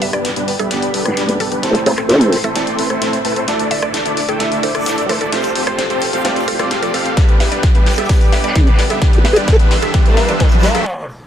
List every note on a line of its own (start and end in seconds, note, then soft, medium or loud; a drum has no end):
0.00 0.11 G1 medium
0.00 0.68 G3 medium
0.00 0.10 G3 medium
0.00 0.68 B3 medium
0.00 0.10 B3 medium
0.00 0.68 D4 medium
0.00 0.10 D4 medium
0.00 0.69 G4 medium
0.00 1.61 G4 medium
0.00 0.10 G4 medium
0.00 1.61 B4 medium
0.00 0.10 B4 loud
0.00 1.61 D5 medium
0.00 0.11 E5 medium
0.00 1.61 B5 medium
0.00 open hi-hat loud
0.13 0.34 G1 medium
0.13 0.29 G3 medium
0.13 0.29 B3 medium
0.13 0.29 D4 medium
0.13 0.29 G4 medium
0.13 0.29 B4 loud
0.13 0.25 D5 medium
0.13 cross-stick medium
0.13 closed hi-hat soft
0.25 snare soft
0.25 closed hi-hat medium
0.36 0.57 G1 medium
0.36 0.52 G3 medium
0.36 0.52 B3 medium
0.36 0.52 D4 medium
0.36 0.52 G4 medium
0.36 0.52 B4 medium
0.36 closed hi-hat soft
0.48 open hi-hat loud
0.59 0.69 G1 medium
0.59 0.69 G3 medium
0.59 0.69 B3 medium
0.59 0.69 D4 medium
0.59 0.69 G4 medium
0.59 0.72 A4 medium
0.59 0.69 E5 loud
0.59 0.69 E5 medium
0.59 closed hi-hat soft
0.70 0.92 G1 medium
0.70 1.60 G3 loud
0.70 0.91 G3 medium
0.70 1.60 B3 medium
0.70 0.91 B3 medium
0.70 0.91 D4 medium
0.70 1.61 D4 medium
0.70 0.91 G4 medium
0.70 1.61 G4 loud
0.70 0.91 D5 loud
0.70 snare soft
0.70 closed hi-hat medium
0.82 closed hi-hat soft
0.94 1.03 G1 medium
0.94 1.03 G3 medium
0.94 1.03 B3 medium
0.94 1.03 D4 medium
0.94 1.03 G4 medium
0.94 1.03 A4 medium
0.94 open hi-hat loud
1.05 1.15 G1 medium
1.05 1.15 G3 medium
1.05 1.15 B3 medium
1.05 1.15 D4 medium
1.05 1.15 G4 medium
1.05 1.15 B4 loud
1.05 cross-stick medium
1.05 closed hi-hat soft
1.17 1.38 G2 loud
1.17 1.33 G3 medium
1.17 1.33 B3 medium
1.17 1.33 D4 medium
1.17 1.33 G4 medium
1.17 1.33 B4 medium
1.17 1.33 B4 loud
1.17 snare soft
1.17 closed hi-hat medium
1.29 closed hi-hat soft
1.40 1.49 G2 medium
1.40 1.49 G3 medium
1.40 1.49 B3 medium
1.40 1.49 D4 medium
1.40 1.49 G4 medium
1.40 1.49 A4 loud
1.40 1.52 A4 medium
1.40 1.49 A4 medium
1.40 open hi-hat medium
1.52 1.61 G2 loud
1.52 1.60 G3 medium
1.52 1.60 B3 medium
1.52 1.60 D4 medium
1.52 1.60 G4 medium
1.52 1.60 B4 medium
1.52 closed hi-hat soft
1.62 1.84 A1 loud
1.62 2.52 A3 medium
1.62 1.84 A3 medium
1.62 2.53 C4 medium
1.62 1.84 C4 medium
1.62 1.84 E4 medium
1.62 2.53 E4 medium
1.62 3.46 A4 medium
1.62 1.84 A4 medium
1.62 2.53 A4 medium
1.62 3.46 C5 medium
1.62 1.83 C5 loud
1.62 1.84 C5 medium
1.62 5.29 E5 medium
1.62 3.46 C6 medium
1.62 snare soft
1.62 closed hi-hat medium
1.75 closed hi-hat soft
1.86 1.95 A1 medium
1.86 1.95 A3 medium
1.86 1.95 C4 medium
1.86 1.95 E4 medium
1.86 1.96 A4 medium
1.86 1.95 A4 medium
1.86 1.95 C5 loud
1.86 1.95 C5 medium
1.86 open hi-hat loud
1.98 2.19 A1 loud
1.98 2.14 A3 medium
1.98 2.14 C4 medium
1.98 2.14 E4 medium
1.98 2.10 A4 medium
1.98 2.14 A4 medium
1.98 2.14 C5 loud
1.98 cross-stick medium
1.98 closed hi-hat soft
2.09 snare soft
2.09 closed hi-hat medium
2.21 2.42 A1 medium
2.21 2.37 A3 medium
2.21 2.37 C4 medium
2.21 2.37 E4 medium
2.21 2.37 A4 medium
2.21 2.37 C5 medium
2.21 closed hi-hat soft
2.32 open hi-hat loud
2.44 2.53 A1 medium
2.44 2.54 A3 medium
2.44 2.54 C4 medium
2.44 2.54 E4 medium
2.44 2.54 A4 medium
2.44 2.90 A4 medium
2.44 2.54 E5 loud
2.44 closed hi-hat soft
2.54 2.76 A1 medium
2.54 3.44 A3 loud
2.54 2.76 A3 medium
2.54 3.45 C4 medium
2.54 2.76 C4 medium
2.54 2.76 E4 medium
2.54 3.45 E4 medium
2.54 2.76 A4 medium
2.54 3.46 A4 loud
2.54 2.76 D5 loud
2.54 snare medium
2.54 closed hi-hat medium
2.67 closed hi-hat soft
2.79 2.88 A1 medium
2.79 2.87 A3 medium
2.79 2.87 C4 medium
2.79 2.87 E4 medium
2.79 2.87 A4 medium
2.79 2.87 B4 medium
2.79 open hi-hat loud
2.90 2.99 A1 medium
2.90 3.00 A3 loud
2.90 3.00 C4 medium
2.90 3.00 E4 medium
2.90 3.00 A4 medium
2.90 3.00 C5 loud
2.90 cross-stick medium
2.90 closed hi-hat soft
3.02 3.22 A2 loud
3.02 3.18 A3 medium
3.02 3.18 C4 medium
3.02 3.18 E4 medium
3.02 3.18 A4 medium
3.02 3.18 C5 medium
3.02 3.18 C5 loud
3.02 snare medium
3.02 closed hi-hat medium
3.13 closed hi-hat soft
3.25 3.34 A2 medium
3.25 3.34 A3 medium
3.25 3.34 C4 medium
3.25 3.34 E4 medium
3.25 3.34 A4 medium
3.25 3.34 B4 loud
3.25 open hi-hat loud
3.36 3.45 A2 medium
3.36 3.45 A3 medium
3.36 3.45 C4 medium
3.36 3.45 E4 medium
3.36 3.45 A4 medium
3.36 3.45 C5 medium
3.36 closed hi-hat soft
3.47 3.69 D2 loud
3.47 4.37 A3 medium
3.47 3.68 A3 medium
3.47 4.37 D4 medium
3.47 3.68 D4 medium
3.47 3.68 E4 medium
3.47 4.38 E4 medium
3.47 7.13 A4 medium
3.47 3.68 A4 medium
3.47 4.38 A4 medium
3.47 3.68 D5 loud
3.47 5.31 D5 medium
3.47 3.68 D5 loud
3.47 5.31 D6 medium
3.47 snare medium
3.47 closed hi-hat medium
3.59 closed hi-hat soft
3.71 3.80 D2 loud
3.71 3.80 A3 medium
3.71 3.80 D4 medium
3.71 3.80 E4 medium
3.71 3.80 A4 medium
3.71 3.80 D5 loud
3.71 3.80 E5 medium
3.71 open hi-hat loud
3.82 4.03 D2 medium
3.82 3.98 A3 medium
3.82 3.98 D4 medium
3.82 3.98 E4 medium
3.82 3.98 A4 medium
3.82 3.95 D5 medium
3.82 3.98 D5 loud
3.82 cross-stick medium
3.82 closed hi-hat soft
3.94 snare medium
3.94 closed hi-hat medium
4.05 4.26 D2 medium
4.05 4.21 A3 medium
4.05 4.21 D4 medium
4.05 4.21 E4 medium
4.05 4.21 A4 medium
4.05 4.21 D5 medium
4.05 closed hi-hat soft
4.17 open hi-hat loud
4.29 4.38 D2 medium
4.29 4.38 A3 medium
4.29 4.38 D4 medium
4.29 4.38 E4 medium
4.29 4.41 A4 medium
4.29 4.38 A4 medium
4.29 4.38 G5 medium
4.29 closed hi-hat soft
4.39 4.61 D2 loud
4.39 5.29 A3 loud
4.39 4.60 A3 medium
4.39 5.29 D4 medium
4.39 4.60 D4 medium
4.39 4.60 E4 medium
4.39 5.30 E4 medium
4.39 4.60 A4 medium
4.39 5.30 A4 loud
4.39 4.60 E5 loud
4.39 snare medium
4.39 closed hi-hat medium
4.52 closed hi-hat soft
4.63 4.72 D2 medium
4.63 4.72 A3 medium
4.63 4.72 D4 medium
4.63 4.72 E4 medium
4.63 4.71 A4 medium
4.63 4.72 A4 medium
4.63 4.72 C5 medium
4.63 4.72 C5 loud
4.63 open hi-hat loud
4.75 4.84 D2 medium
4.75 4.85 A3 medium
4.75 4.85 D4 medium
4.75 4.85 E4 medium
4.75 4.82 A4 medium
4.75 4.85 A4 medium
4.75 4.85 D5 loud
4.75 cross-stick medium
4.75 closed hi-hat soft
4.86 5.07 D2 loud
4.86 5.02 A3 medium
4.86 5.02 D4 medium
4.86 5.02 E4 medium
4.86 5.02 A4 medium
4.86 5.02 D5 medium
4.86 5.02 D5 loud
4.86 snare medium
4.86 closed hi-hat medium
4.98 closed hi-hat soft
5.09 5.19 D2 medium
5.09 5.18 A3 medium
5.09 5.18 D4 medium
5.09 5.18 E4 medium
5.09 5.17 A4 medium
5.09 5.18 A4 medium
5.09 5.18 C5 loud
5.09 open hi-hat loud
5.21 5.30 D2 medium
5.21 5.30 A3 medium
5.21 5.30 D4 medium
5.21 5.30 E4 medium
5.21 5.28 A4 medium
5.21 5.30 A4 medium
5.21 5.30 D5 loud
5.21 5.30 D5 medium
5.21 closed hi-hat soft
5.31 5.53 F1 loud
5.31 6.21 A3 medium
5.31 6.22 C4 medium
5.31 5.53 C4 medium
5.31 5.53 F4 medium
5.31 6.22 F4 medium
5.31 5.53 G4 medium
5.31 6.23 G4 medium
5.31 5.53 A4 medium
5.31 5.53 C5 loud
5.31 5.53 C5 medium
5.31 7.15 F5 medium
5.31 7.15 G5 medium
5.31 7.15 C6 medium
5.31 snare medium
5.31 closed hi-hat medium
5.44 closed hi-hat soft
5.55 5.65 F1 medium
5.55 5.64 C4 medium
5.55 5.64 F4 medium
5.55 5.64 G4 medium
5.55 5.64 A4 medium
5.55 5.64 C5 loud
5.55 open hi-hat loud
5.67 5.88 F1 medium
5.67 5.83 C4 medium
5.67 5.83 F4 medium
5.67 5.83 G4 medium
5.67 5.83 A4 medium
5.67 5.74 C5 medium
5.67 5.83 C5 loud
5.67 cross-stick medium
5.67 closed hi-hat soft
5.79 5.86 C5 medium
5.79 snare medium
5.79 closed hi-hat medium
5.90 6.11 F1 medium
5.90 6.06 C4 medium
5.90 6.06 F4 medium
5.90 6.06 G4 medium
5.90 6.06 A4 medium
5.90 6.06 C5 medium
5.90 closed hi-hat soft
6.02 open hi-hat loud
6.13 6.22 F1 medium
6.13 6.23 C4 medium
6.13 6.23 F4 medium
6.13 6.23 G4 medium
6.13 6.23 A4 medium
6.13 6.23 F5 loud
6.13 6.23 F5 medium
6.13 closed hi-hat soft
6.24 6.57 F1 medium
6.24 6.57 A3 loud
6.24 6.57 C4 medium
6.24 6.45 C4 medium
6.24 6.45 F4 medium
6.24 6.57 F4 medium
6.24 6.45 G4 medium
6.24 6.57 G4 loud
6.24 6.45 A4 medium
6.24 6.45 D5 loud
6.24 snare medium
6.24 closed hi-hat medium
6.36 closed hi-hat soft
6.48 6.57 A4 medium
6.48 open hi-hat loud
6.59 6.69 F1 medium
6.59 6.68 A3 medium
6.59 6.68 C4 medium
6.59 6.69 C4 loud
6.59 6.69 F4 medium
6.59 6.68 F4 medium
6.59 6.69 G4 medium
6.59 6.68 G4 medium
6.59 6.69 A4 medium
6.59 6.72 A4 medium
6.59 6.69 D5 loud
6.59 cross-stick medium
6.59 closed hi-hat soft
6.70 6.80 F1 loud
6.70 7.14 A3 medium
6.70 7.14 C4 medium
6.70 6.81 C4 loud
6.70 6.81 F4 medium
6.70 7.14 F4 medium
6.70 6.81 G4 medium
6.70 7.15 G4 loud
6.70 6.81 A4 medium
6.70 6.81 F5 loud
6.70 snare medium
6.70 closed hi-hat medium
6.82 6.92 F2 loud
6.82 6.91 C4 medium
6.82 6.91 F4 medium
6.82 6.91 G4 medium
6.82 6.91 A4 medium
6.82 6.90 A4 medium
6.82 6.91 D5 loud
6.82 6.91 D5 medium
6.82 closed hi-hat soft
6.94 7.15 F2 loud
6.94 7.14 C4 loud
6.94 7.14 F4 medium
6.94 7.14 G4 medium
6.94 7.01 A4 medium
6.94 7.14 A4 medium
6.94 7.14 F5 loud
6.94 open hi-hat loud
7.06 closed hi-hat soft
7.16 7.38 G1 loud
7.16 8.06 G3 medium
7.16 7.37 G3 medium
7.16 8.06 B3 medium
7.16 7.37 D4 medium
7.16 8.07 D4 medium
7.16 8.07 G4 medium
7.16 9.00 B4 medium
7.16 7.37 B4 medium
7.16 9.00 D5 medium
7.16 9.00 G5 medium
7.16 9.00 D6 medium
7.16 kick loud
7.16 snare medium
7.16 closed hi-hat medium
7.16 riser medium
7.29 closed hi-hat soft
7.40 7.49 G1 medium
7.40 7.49 G3 medium
7.40 7.49 B3 medium
7.40 7.49 D4 medium
7.40 7.49 G4 medium
7.40 7.49 B4 loud
7.40 7.49 B4 medium
7.40 7.49 E5 medium
7.40 snare medium
7.40 open hi-hat loud
7.52 7.72 G1 medium
7.52 7.68 G3 medium
7.52 7.68 B3 medium
7.52 7.68 D4 medium
7.52 7.68 G4 medium
7.52 7.68 B4 medium
7.52 7.68 B4 loud
7.52 7.64 D5 medium
7.52 closed hi-hat soft
7.63 kick loud
7.63 snare medium
7.63 closed hi-hat medium
7.75 7.95 G1 medium
7.75 7.91 G3 medium
7.75 7.91 B3 medium
7.75 7.91 D4 medium
7.75 7.91 G4 medium
7.75 7.91 B4 medium
7.75 closed hi-hat soft
7.86 snare medium
7.86 open hi-hat loud
7.98 8.07 G1 medium
7.98 8.07 G3 medium
7.98 8.08 B3 medium
7.98 8.08 D4 medium
7.98 8.07 G4 medium
7.98 8.08 A4 medium
7.98 8.07 E5 medium
7.98 8.08 E5 medium
7.98 closed hi-hat soft
8.08 8.30 G1 loud
8.08 8.98 G3 medium
8.08 8.30 G3 medium
8.08 8.99 B3 medium
8.08 8.30 B3 medium
8.08 8.30 D4 medium
8.08 8.99 D4 medium
8.08 8.30 G4 medium
8.08 8.99 G4 medium
8.08 8.30 B4 medium
8.08 kick loud
8.08 snare medium
8.08 closed hi-hat medium
8.21 closed hi-hat soft
8.32 8.42 G1 medium
8.32 8.41 G3 medium
8.32 8.41 B3 medium
8.32 8.41 D4 medium
8.32 8.41 G4 medium
8.32 8.41 B4 loud
8.32 8.41 B4 medium
8.32 8.42 E5 medium
8.32 snare medium
8.32 open hi-hat loud
8.44 8.65 G1 medium
8.44 8.60 G3 medium
8.44 8.60 B3 medium
8.44 8.60 D4 medium
8.44 8.60 G4 medium
8.44 8.60 B4 medium
8.44 8.56 D5 medium
8.44 closed hi-hat soft
8.55 kick loud
8.55 snare medium
8.55 closed hi-hat medium
8.67 8.88 G2 medium
8.67 8.83 G3 medium
8.67 8.83 B3 medium
8.67 8.83 D4 medium
8.67 8.83 G4 medium
8.67 8.83 B4 medium
8.67 closed hi-hat soft
8.79 snare medium
8.79 open hi-hat loud
8.90 8.99 G1 loud
8.90 9.00 G3 medium
8.90 9.00 B3 medium
8.90 9.00 D4 medium
8.90 9.00 G4 medium
8.90 9.00 A4 medium
8.90 9.00 E5 medium
8.90 closed hi-hat soft
9.00 9.22 A1 medium
9.00 9.91 G3 medium
9.00 9.91 B3 medium
9.00 9.22 B3 medium
9.00 9.22 D4 medium
9.00 9.91 D4 medium
9.00 9.22 G4 medium
9.00 9.92 G4 medium
9.00 9.22 B4 medium
9.00 9.22 B4 loud
9.00 10.87 E5 medium
9.00 10.87 A5 medium
9.00 10.84 C6 medium
9.00 10.87 E6 medium
9.00 kick loud
9.00 snare medium
9.00 closed hi-hat medium
9.13 closed hi-hat soft
9.25 9.34 A1 loud
9.25 9.34 G3 medium
9.25 9.34 B3 medium
9.25 9.34 D4 medium
9.25 9.34 G4 medium
9.25 9.33 B4 medium
9.25 9.34 B4 loud
9.25 9.34 E5 medium
9.25 snare medium
9.25 open hi-hat loud
9.36 9.57 A1 medium
9.36 9.52 G3 medium
9.36 9.52 B3 medium
9.36 9.52 D4 medium
9.36 9.52 G4 medium
9.36 9.52 B4 loud
9.36 9.48 D5 medium
9.36 closed hi-hat soft
9.48 kick loud
9.48 snare medium
9.48 closed hi-hat medium
9.59 9.80 A1 medium
9.59 9.75 G3 medium
9.59 9.75 B3 medium
9.59 9.75 D4 medium
9.59 9.75 G4 medium
9.59 9.75 B4 medium
9.59 closed hi-hat soft
9.71 snare medium
9.71 open hi-hat loud
9.82 9.92 A1 medium
9.82 9.92 G3 medium
9.82 9.92 B3 medium
9.82 9.92 D4 medium
9.82 9.92 G4 medium
9.82 9.92 A4 medium
9.82 9.92 E5 medium
9.82 closed hi-hat soft
9.93 10.15 A1 loud
9.93 10.83 G3 medium
9.93 10.14 G3 medium
9.93 10.83 B3 medium
9.93 10.14 B3 medium
9.93 10.14 D4 medium
9.93 10.84 D4 medium
9.93 10.14 G4 medium
9.93 10.84 G4 loud
9.93 10.14 B4 medium
9.93 kick loud
9.93 snare medium
9.93 closed hi-hat medium
10.06 closed hi-hat soft
10.17 10.26 A1 loud
10.17 10.26 G3 medium
10.17 10.26 B3 medium
10.17 10.26 D4 medium
10.17 10.26 G4 medium
10.17 10.26 B4 loud
10.17 10.26 B4 medium
10.17 10.26 E5 medium
10.17 snare medium
10.17 open hi-hat loud
10.29 10.49 A1 loud
10.29 10.44 G3 medium
10.29 10.44 B3 medium
10.29 10.44 D4 medium
10.29 10.44 G4 medium
10.29 10.44 B4 medium
10.29 10.41 D5 medium
10.29 closed hi-hat soft
10.40 kick loud
10.40 snare medium
10.40 closed hi-hat medium
10.52 10.72 A1 loud
10.52 10.68 G3 medium
10.52 10.68 B3 medium
10.52 10.68 D4 medium
10.52 10.68 G4 medium
10.52 10.67 B4 medium
10.52 10.68 B4 medium
10.52 closed hi-hat soft
10.63 snare medium
10.63 open hi-hat loud
10.75 10.84 D2 loud
10.75 10.84 G3 medium
10.75 10.84 B3 medium
10.75 10.84 D4 medium
10.75 10.84 G4 medium
10.75 10.84 A4 medium
10.75 10.84 E5 medium
10.75 10.84 E5 loud
10.75 closed hi-hat soft